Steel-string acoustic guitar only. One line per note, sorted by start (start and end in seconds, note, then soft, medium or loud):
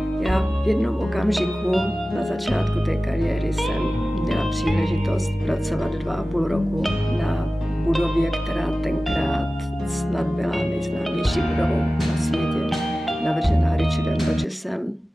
0.00 0.22 G#2 medium
0.00 0.23 D#3 medium
0.00 0.24 C4 soft
0.00 0.23 D#4 soft
0.27 1.00 C#3 medium
1.00 2.43 F3 medium
1.00 2.09 G#3 soft
1.38 2.43 F4 soft
1.73 2.42 G#2 soft
2.10 3.20 G#3 soft
2.48 4.27 G#2 medium
3.21 5.39 D#3 medium
3.21 4.63 C4 soft
3.56 5.79 D#4 soft
3.93 4.30 A#2 soft
4.29 4.66 G#2 medium
4.66 6.12 G2 medium
5.40 6.87 D#3 medium
5.40 6.83 A#3 soft
5.79 6.83 F4 soft
6.13 6.49 F2 medium
6.50 6.86 G2 medium
6.88 9.03 G#2 medium
6.88 7.60 D#3 soft
6.88 7.61 C4 soft
6.88 7.98 D#4 soft
6.88 9.04 G#4 medium
7.61 8.33 D#3 medium
7.61 8.71 C4 soft
7.99 9.03 D#4 soft
8.34 9.03 D#3 medium
8.73 9.03 C4 medium
9.08 9.81 C#3 medium
9.79 11.21 F3 medium
9.79 10.89 G#3 soft
10.18 11.22 F4 soft
10.53 11.21 G#2 medium
10.91 11.27 G#3 soft
11.24 13.44 D#2 medium
11.61 13.80 D#3 medium
11.99 13.41 A#3 medium
12.36 13.09 G4 medium
12.73 13.41 D#4 medium
13.10 13.41 G4 medium
13.46 14.44 D#2 medium
13.81 14.44 D#3 medium
14.20 14.44 A#3 medium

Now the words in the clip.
Já v jednom okamžiku na začátku té kariéry jsem měla příležitost pracovat dva a půl roku na budově, která tenkrát snad byla nejznámější budovou na světě, navržená Richardem Rogersem